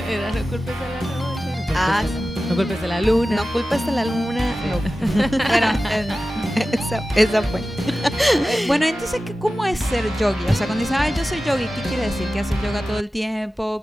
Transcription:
Already playing: D5
0.00 F1 F2 C3 F3, open hi-hat
0.33 F1 F2 C3, kick, open hi-hat
0.67 F1 F2 C3 F3, open hi-hat
1.01 F2 C3, snare, open hi-hat
1.05 D6
1.19 C6, snare
1.35 F2 C3 G5, open hi-hat
1.54 F5
1.67 D#2 D#3 A#3 D#4 D#5, kick, open hi-hat
1.87 D5
2.02 D#2 D#3 A#3 A#4, kick, open hi-hat
2.36 D#2 D#3 A#3, snare, open hi-hat
2.69 D#2 D#3 A#3 D#4, open hi-hat
3.03 D#2 D#3 A#3 A#5, kick, open hi-hat
3.37 D#2 D#3 A#3 D#4, open hi-hat
3.42 C6
3.71 D#2 D#3 A#3, snare, open hi-hat
3.75 A#5
4.05 F#2 D#3 A#3 G5, open hi-hat
4.39 G1 G2 D3 G3 G5, kick, crash
4.73 G1 G2 D3, kick, open hi-hat
4.92 snare
5.07 G1 G2 D3, snare, open hi-hat
5.40 G1 G2 D3 G3, open hi-hat
5.45 A#5
5.62 G5
5.75 G1 G2 D3 F5, kick, open hi-hat
5.97 D5
6.09 G1 G2 D3 G3 A#5, open hi-hat
6.30 G5
6.43 G2 D3 F5, snare, open hi-hat
6.62 D5
6.76 A1 G2 D3 A#5, open hi-hat
6.95 G5
7.10 A#1 A#2 F3 A#3 F5, kick, open hi-hat
7.29 D5
7.43 A#1 A#2 F3 A#4, kick, open hi-hat
7.61 snare
7.77 A#1 A#2 F3, snare, open hi-hat
8.12 D2 A#2 F3 A#3, open hi-hat
8.47 A#2 F3
8.80 A#2 F3 A#3
9.13 A#2 F3
9.47 A#2 F3
9.80 C2 C3 G3 C4, kick, crash
10.14 crash
10.47 A#1, snare, crash
10.52 C5
10.82 A#1, crash
10.99 F5, kick
11.15 A#1 C3 G3 C4 D#5, kick, crash
11.50 G1, crash
11.67 D5
11.84 C2 C5, snare, crash
12.18 crash
12.50 C2 C3 G3 C4, kick, crash
12.86 crash

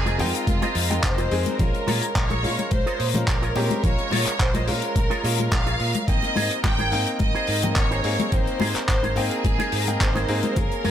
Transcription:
Already playing: F1 G#3 C4 D#4 G#4 A#4 G5 A#5
0.06 F4 G#4 C5 D#5, closed hi-hat, high conga
0.18 F2 G#3 C4 D#4 F4 G5, open hi-hat, muted conga
0.34 muted clean electric guitar stroke, closed hi-hat
0.47 F1, kick, closed hi-hat, high conga
0.62 F4 G#4 C5 D#5, closed hi-hat, muted conga
0.75 F2, open hi-hat
0.90 G#3 C4 D#4 G5, closed hi-hat, high conga
1.03 F1 C5, kick, clap, closed hi-hat
1.18 F4 G#4 C5 D#5, closed hi-hat, muted conga
1.31 F2 G#3 C4 D#4 G#4, open hi-hat
1.46 closed hi-hat, high conga
1.58 A#1 G#3 C#4 F4 A#4, kick, closed hi-hat, muted conga, low conga
1.75 closed hi-hat
1.87 A#2 F4 G#4 A#4 C#5, open hi-hat, high conga
2.02 closed hi-hat
2.15 A#1 C#5, kick, clap, closed hi-hat, muted conga
2.30 F4 G#4 A#4 C#5, closed hi-hat, high conga
2.43 A#2 G#3 C#4 F4, open hi-hat
2.58 muted clean electric guitar stroke, closed hi-hat, muted conga
2.71 A#1 C5, kick, closed hi-hat, high conga
2.86 F4 G#4 A#4 C#5, closed hi-hat
3.00 A#2, open hi-hat
3.14 G#3 C#4 F4, closed hi-hat, muted conga, high conga, low conga
3.28 A#1 A#4, kick, clap, closed hi-hat
3.42 F4 G#4 A#4 C#5, closed hi-hat
3.55 A#2 G#3 C4 C#4 G4, open hi-hat, muted conga
3.71 closed hi-hat, high conga
3.83 A#1 G#3 C#4 F4 C#5, kick, closed hi-hat, low conga
3.99 closed hi-hat
4.11 A#2 F4 G#4 A#4 C#5, open hi-hat, muted conga, high conga
4.26 muted fingered electric bass stroke, clap, closed hi-hat
4.40 A#1 C5, kick, clap, closed hi-hat
4.54 F4 G#4 A#4 D#5, closed hi-hat, muted conga, high conga
4.67 A#2 G#3 C#4 F4 A#4, open hi-hat
4.82 muted clean electric guitar stroke, closed hi-hat
4.96 A#1, kick, closed hi-hat, high conga
5.10 F4 G#4 A#4 C#5, closed hi-hat, muted conga
5.23 A#2 G#3 C#4 F4, open hi-hat
5.38 closed hi-hat, high conga
5.52 A#1 F5, kick, clap, closed hi-hat, muted conga
5.66 F4 G#4 A#4 C#5, closed hi-hat
5.80 A#2, open hi-hat
5.95 closed hi-hat, high conga
6.07 G#1 A#3 C4 D#4 A#4 D#5 G5 A#5, kick, closed hi-hat, low conga
6.22 closed hi-hat, muted conga
6.35 G#2 D#4 G4 G#4 C5, open hi-hat, high conga
6.51 closed hi-hat
6.64 G#1 G5, kick, clap, closed hi-hat, muted conga
6.78 D#4 G4 G#4 C5, closed hi-hat, high conga
6.91 G#2 A#3 C4 D#4 G5, open hi-hat
7.06 muted clean electric guitar stroke, closed hi-hat
7.19 G#1 D#5, kick, closed hi-hat, muted conga, high conga
7.34 D#4 G4 G#4 C5, closed hi-hat
7.47 G#2, open hi-hat
7.62 A#3 C4 D#4 G5, closed hi-hat, muted conga, high conga, low conga
7.76 G#1 C#5, kick, clap, closed hi-hat
7.91 D#4 G4 G#4 C5, closed hi-hat
8.04 G#2 A#3 C4 D#4 G#4, open hi-hat
8.20 closed hi-hat, muted conga, high conga
8.31 G#1 A#3 C4 D#4 C5 G5, kick, closed hi-hat, low conga
8.47 closed hi-hat
8.60 G#2 D#4 G4 G#4 C5, open hi-hat, muted conga, high conga
8.75 muted fingered electric bass stroke, clap, closed hi-hat
8.88 G#1 C5, kick, clap, closed hi-hat
9.03 D#4 G4 G#4 C5, closed hi-hat, high conga
9.15 G#2 A#3 C4 D#4 G#4 G5, open hi-hat, muted conga
9.31 muted clean electric guitar stroke, closed hi-hat
9.44 G#1, kick, closed hi-hat, high conga
9.59 D#4 G4 G#4 C5, closed hi-hat, muted conga
9.72 G#2, open hi-hat
9.87 A#3 C4 D#4 G5, closed hi-hat, high conga
10.01 G#1 C5, kick, clap, closed hi-hat
10.15 D#4 G4 G#4 C5, closed hi-hat, muted conga
10.28 G#2 A#3 C4 D#4 G#4, open hi-hat
10.43 closed hi-hat, high conga
10.56 F#1 A#3 C#4 G#4 A#4 F5, kick, closed hi-hat, muted conga, low conga
10.72 closed hi-hat
10.84 F#2 F4 F#4 A#4 C#5, open hi-hat, high conga

